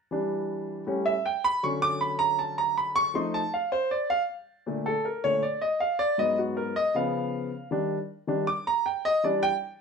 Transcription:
grand piano
0.11 E3 G3 D4
0.87 A2 G3 C#4
1.06 E5
1.26 G5
1.44 B5
1.63 D3 F#3 C#4 C#6
1.82 D6
2.01 B5
2.19 A#5
2.39 A5
2.58 A#5
2.78 B5
2.96 C#6
3.14 F3 A3 D#4 C6
3.34 A5
3.54 F5
3.72 C5
3.91 D5
4.10 F5
4.66 A#2 D3 A3
4.86 A4
5.05 A#4
5.24 A#2 D3 A3 C#5
5.43 D5
5.62 D#5
5.80 F5
5.99 D5
6.18 G#2 F#3 B3 D#5
6.38 F#4
6.57 A#4
6.76 D#5
6.95 C#3 F3 B3 F5
7.71 D#3 G3 D4
8.27 D#3 G3 D4
8.47 D6
8.67 A#5
8.86 G5
9.05 D#5
9.24 E3 G3 D4 D5
9.43 G5

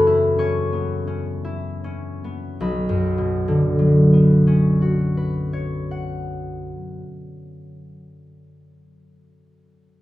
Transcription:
harp
Already playing: F#2 C#3 E3 B3 C#4 A4 B4 C#5 E5 B5 C#6 E6
0.07 E4
0.38 C#4 C#5 C#6
0.73 B3
1.07 C#4
1.44 E4
1.84 C#4
2.24 B3
2.60 B1 B5
2.89 F#2
3.18 B2
3.48 D3
3.79 F#3
4.13 B3
4.47 C#4
4.82 F#4
5.17 B4
5.53 C#5
5.91 F#5

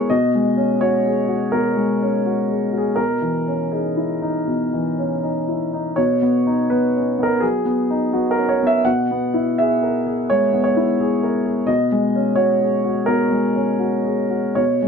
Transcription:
grand piano
Already playing: G#3 B3 E4 G#4 A#4 C#5
0.10 B2 D#5
0.35 G#3
0.57 C#4
0.81 F#4 C#5
1.06 G#4
1.29 F#4
1.52 B2 A#4
1.77 G#3
2.02 C#4
2.26 F#4
2.49 G#4
2.73 F#4
2.78 G#4
2.96 B2 A#4
3.21 E3
3.48 C#4
3.72 D#4 G#4
3.97 E4
4.22 D#4
4.47 B2
4.73 E3
4.99 C#4
5.23 D#4
5.48 E4
5.73 D#4
5.96 B2 C#5
6.22 B3
6.47 D#4
6.70 B3 B4
6.96 C#4
7.19 B3
7.23 A#4
7.40 F#3 G#4
7.65 B3
7.91 D#4
8.13 B3 F#4
8.31 A#4
8.38 C#4
8.49 C#5
8.62 B3
8.67 E5
8.85 B2 F#5
9.11 B3
9.34 E4
9.58 G#4 E5
9.83 A#4
10.07 G#4
10.30 G#3 C#5
10.53 B3
10.64 C#5
10.77 E4
11.01 G#4
11.23 A#4
11.46 G#4
11.67 B2 D#5
11.92 G#3
12.15 C#4
12.36 F#4 C#5
12.61 G#4
12.84 F#4
13.06 B2 A#4
13.31 G#3
13.56 C#4
13.79 F#4
14.05 G#4
14.30 F#4
14.55 B2 C#5
14.82 G#3

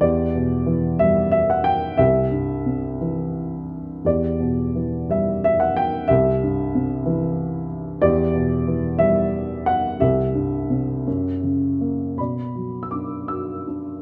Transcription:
upright piano
0.01 E2 G4 D5
0.35 B2
0.66 E3
0.99 G3 E5
1.32 E5
1.50 F#5
1.64 G5
1.97 C2 G4 E5
2.31 G2
2.66 C3
3.01 E3
4.05 E2 G4 D5
4.40 B2
4.75 E3
5.10 G3 E5
5.44 E5
5.60 F#5
5.77 G5
6.08 C2 G4 E5
6.43 G2
6.75 C3
7.06 E3
8.02 E2 G4 D5
8.35 B2
8.68 E3
8.99 G3 E5
9.66 F#5
10.00 C2 G4 E5
10.35 G2
10.70 C3
11.07 F#2
11.43 C#3
11.81 A#3
12.17 B2 D5 B5
12.55 F#3
12.83 E6
12.91 D4 D6
13.28 F#4 E6
13.68 D4

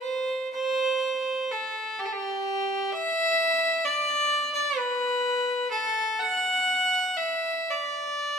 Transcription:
fiddle
0.02 C5
0.53 C5
1.51 A4
1.99 G4
2.06 A4
2.12 G4
2.93 E5
3.85 D5
4.54 D5
4.78 B4
5.70 A4
6.19 F#5
7.17 E5
7.70 D5

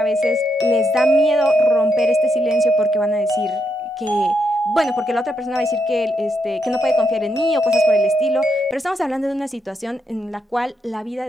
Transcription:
vibraphone
Already playing: D#5
0.23 C#5
0.60 E5
0.97 D#5
1.41 E5
1.46 D#5
1.92 C#5
1.99 D#5
2.51 D#5
3.30 F#5
4.07 G#5
4.84 F#5
5.56 E5
6.63 F#5
6.73 E5
6.81 D#5
6.90 E5
7.36 E5
7.63 E5
7.73 D#5
8.43 C#5

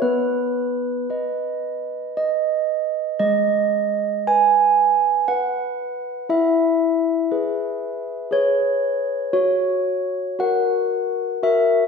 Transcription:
handbells
0.02 B3 B4
1.10 B4 D#5
2.17 D#5
3.20 G#3 D#5
4.27 B4 G#5
5.28 B4 F#5
6.29 E4 E5
7.31 G#4 B4
8.31 G#4 B4 C#5
9.33 F#4 C#5
10.39 F#4 A#4 F#5
11.43 F#4 A#4 E5

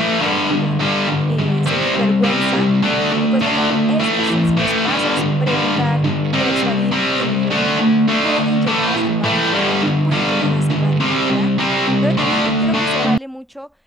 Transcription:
distorted electric guitar
Already playing: A2 E3 A3
0.20 G2 D3 G3
0.50 G2 D3
0.80 G2 D3 G3
1.08 G2 D3
1.38 G2 D3
1.66 C3 G3 C4
1.95 C3 G3
2.24 C3 G3 C4
2.53 C3 G3
2.82 D3 A3 D4
3.12 D3 A3
3.41 D3 A3 D4
3.70 D3 A3
3.99 A2 E3 A3
4.29 A2 E3
4.57 A2 E3 A3
4.87 G2 D3 G3
5.17 G2 D3
5.46 G2 D3 G3
5.76 G2 D3
6.04 G2 D3
6.33 C3 G3 C4
6.63 C3 G3
6.91 C3 G3 C4
7.22 C3 G3
7.51 D3 A3 D4
7.79 D3 A3
8.08 D3 A3 D4
8.37 D3 A3
8.66 A2 E3 A3
8.95 A2 E3
9.24 A2 E3 A3
9.53 G2 D3 G3
9.83 G2 D3
10.12 G2 D3 G3
10.42 G2 D3
10.70 G2 D3
11.00 C3 G3 C4
11.30 C3 G3
11.58 C3 G3 C4
11.88 C3 G3
12.17 D3 A3 D4
12.46 D3 A3
12.73 D3 A3 D4
13.04 D3 A3

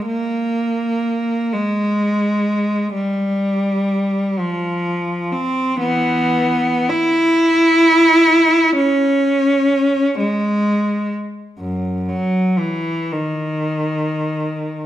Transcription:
cello
0.06 A#3
1.53 G#3
2.94 G3
4.39 F3
5.32 C4
5.80 E3 B3
6.89 E4
8.76 C#4
10.20 G#3
11.60 F#2
12.08 F#3
12.58 E3
13.12 D#3

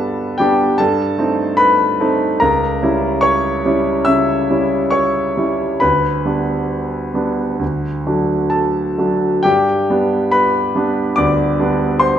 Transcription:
grand piano
Already playing: G2 G3 B3 D4 A4 B4 A5 B5
0.38 G3 B3 D4 G4 G5
0.78 G2 A4 A5
1.18 A3 C4 D#4
1.57 B4 B5
2.00 A3 C4 D#4
2.40 C#2 A#4 A#5
2.83 G3 C#4 E4
3.21 C#5 C#6
3.65 G3 C#4 E4
4.05 C#3 E5 E6
4.50 G3 C#4 E4
4.91 C#5 C#6
5.37 G3 C#4 E4
5.80 D2 B4 B5
6.25 G3 B3 D4
7.14 G3 B3 D4
7.59 D2
8.07 F#3 A3 D4
8.50 A4 A5
8.98 F#3 A3 D4
9.43 G2 G4 G5
9.90 G3 B3 D4
10.31 B4 B5
10.76 G3 B3 D4
11.16 D2 D5 D6
11.60 G3 B3 D4
11.99 C5 C6

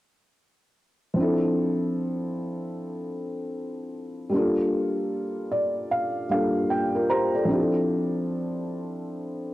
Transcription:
felt piano
1.14 F3 C4
1.18 D4 E4
1.22 A4
4.30 G3 A#3
4.34 D4 F4
4.38 A4
5.51 D5
5.91 F5
6.29 G3 A#3 D4 F4 F5
6.33 A4
6.70 G5
6.95 F4 A#4
7.10 G4 C5 A#5
7.35 A4 D5
7.45 F3 C4
7.49 D4 E4
7.53 G4
7.60 A4

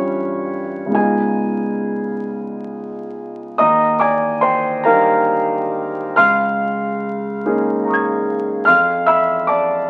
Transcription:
grand piano
Already playing: G2 G3 C#4 F4 G4 B4 C#5 B5 C#6
0.86 C#2 G#3
0.90 B3 D#4 F4
0.95 G#4 G#5
3.58 D#2 D#5 A#5 D#6
4.00 D5 G#5 D6
4.41 C5 G5 C6
4.84 G3 D4 D#4 G4 A#4 F5 A#5
6.16 C#2 F5 C6 F6
7.45 A#3 C#4 D#4 G#4
7.84 A#5 C#6
7.90 D#6 G#6
8.65 F2 F5 C6 F6
9.06 E5 B5 E6
9.47 D5 A5 D6

